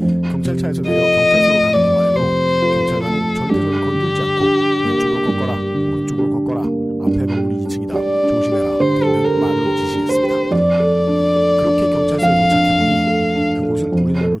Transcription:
0.02 F2
0.45 C3
0.88 F4 A4 D#5
1.32 A3
1.73 F2 D5
2.16 C3 C5
2.62 F4 A4
3.03 A3 A4
3.49 G2 G4
3.94 D3
4.40 D4 G4
4.84 A#3
5.28 G2
5.74 D3
6.18 D4 G4
6.63 A#3
7.07 G2
7.36 G4
7.65 D4
7.94 G4 D5
8.23 D4
8.51 G4
8.80 D3 C5
9.02 A4
9.07 G4
9.24 A#4
9.37 D4
9.65 G4
9.94 D4
10.09 C5
10.23 G4
10.51 F2 D5
10.80 A4
11.07 D4
11.36 A4
11.65 D4
11.94 A4
12.22 F2 F5
12.51 D4
12.78 A3
13.07 A4
13.35 D4
13.63 A4
13.92 F2
14.21 A4

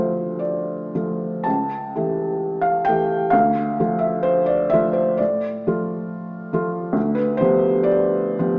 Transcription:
Already playing: D2 F3 A3 F4 C5
0.39 D5
0.95 F3 A3 F4
1.44 C#2 A5
1.95 E3 A3 G4
2.61 F5
2.85 E3 A3 G5
2.89 G4
3.30 D2 F5
3.80 F3 A3 F4
3.99 E5
4.23 C5
4.46 D5
4.70 F3 A3 F4 E5
4.93 C5
5.17 A2 D5
5.67 F3 A3 F4
6.53 F3 A3 F4
6.93 D2
7.15 B4
7.37 F3 B3 G4 C5
7.83 D5
8.39 F3 B3 G4

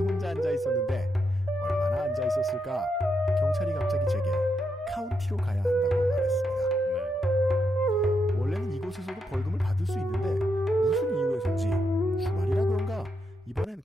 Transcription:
Already playing: G4
0.09 darbuka tek
0.22 darbuka ka
0.36 B4, darbuka tek
0.62 C5, darbuka ka
0.89 darbuka dum
1.15 darbuka dum
1.47 D5
1.56 darbuka ka
1.70 darbuka dum
1.96 D#5, darbuka dum
2.10 darbuka ka
2.22 darbuka tek
2.35 darbuka ka
2.48 darbuka tek
2.76 F5
3.00 D#5, darbuka dum
3.28 darbuka dum
3.53 D5
3.68 darbuka ka
3.81 darbuka dum
4.07 C5, darbuka dum
4.15 D5
4.20 C5, darbuka ka
4.33 darbuka tek
4.46 darbuka ka
4.59 D#5, darbuka tek
4.67 D5
4.72 D#5
4.86 F5
5.11 darbuka dum
5.38 darbuka dum
5.65 B4
5.78 darbuka ka
5.91 darbuka dum
6.09 D5
6.17 C5, darbuka dum
6.32 darbuka ka
6.45 darbuka tek
6.57 darbuka ka
6.71 darbuka tek
6.98 D5
7.23 C5, darbuka dum
7.50 darbuka dum
7.76 C5
7.87 G#4
8.04 darbuka dum
8.17 darbuka ka
8.22 G#4
8.29 G4, darbuka dum
8.42 darbuka ka
8.56 darbuka tek
8.69 darbuka ka
8.83 darbuka tek
8.95 darbuka ka
9.08 darbuka tek
9.21 darbuka ka
9.34 darbuka dum
9.60 darbuka dum
9.89 F#4
10.14 G4, darbuka dum
10.28 darbuka ka
10.41 G4, darbuka dum
10.54 darbuka ka
10.67 A4, darbuka tek
10.93 B4, darbuka tek
11.07 darbuka ka
11.45 E4, darbuka dum
11.72 darbuka dum
12.00 F#4
12.26 G4, darbuka dum
12.39 darbuka ka
12.52 darbuka dum
12.65 darbuka ka
12.79 darbuka tek
13.05 darbuka tek
13.18 darbuka ka
13.57 A4, darbuka dum

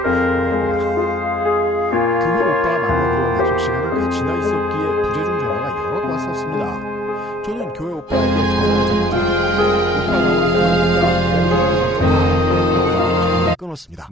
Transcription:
Already playing: C5
0.04 F2 G#3 A#4 F5
0.52 G#3
0.95 F4 G#4
1.45 G#4
1.92 A#2 A#3 F4 C#5
2.40 F4 C#5
2.89 E2 C5 G5
3.39 G4 C5
3.85 A#4
3.90 F2 G#3 G#4 G#5
4.44 G#3
4.97 G#4
5.50 C5
6.03 C3
6.53 G#3
7.08 G#4
7.60 C5
8.10 F1 F2 F3 G#3 F4 G#4 C5 G#5 C6
8.35 F3 F4 G#4
8.60 G#3 F4 G#4 C5
8.86 F3 F4 G#4
9.11 G3 G#3 F4 C5 G5 F6
9.15 G#4 C5
9.36 F3 F4 G#4
9.58 G#3 F4 G#4 A#4 C5
9.84 F3 F4 G#4
10.05 C3 F3 G#3 F4 G#4 F5 F6
10.09 G#4 C5
10.29 F3 F4 G#4
10.53 G#3 F4 G#4 C5
10.78 F3 F4 G#4
11.02 G3 G#3 F4 G#4 C5 C6
11.24 F3 F4 G#4
11.50 C#3 F3 G#3 F4 G#4 C5 C#5
11.75 F3 G#4
11.79 F4
12.00 F1 F2 D#3 F3 D#4 A4 C5 D#5 D#6
12.25 F3 C4 F4 A4
12.50 D#3 F3 D#4 A4 C5
12.74 F3 F#3 C4 F4 A4 F#5
12.97 D#3 F3 D#4 F4 A4 C5 F5
13.21 F3 C4 F4 A4
13.47 D#3 F3 D#4 A4 C5 D#5

